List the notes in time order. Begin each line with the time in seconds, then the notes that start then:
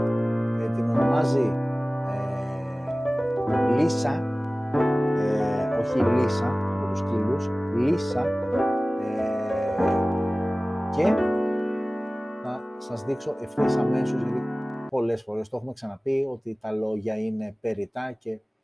Already playing: A#2 D4 F4 G#4 C5
0.95 C3 D4 E4
1.00 G4 B4
2.87 E5
3.05 D5
3.18 B4
3.37 G4
3.47 A2 B3 E4
3.52 C4 G4 B4
4.74 D3 C4 E4
4.78 F#4 A4
5.40 F#5
5.58 E5
5.71 D5
5.89 C5
6.00 G2 B3 D4
6.05 E4 A4
7.92 A4
8.10 B4
8.24 D5
8.42 B4
8.52 B3 C#4
8.57 E4 G4
9.18 E5
9.50 C#5
9.68 B4
9.78 F#2 A#3 C#4
9.83 E4 G4
11.04 A3 B3
11.09 D4 E4
11.18 F#4
13.57 D3 A3 C4
13.62 E4 F#4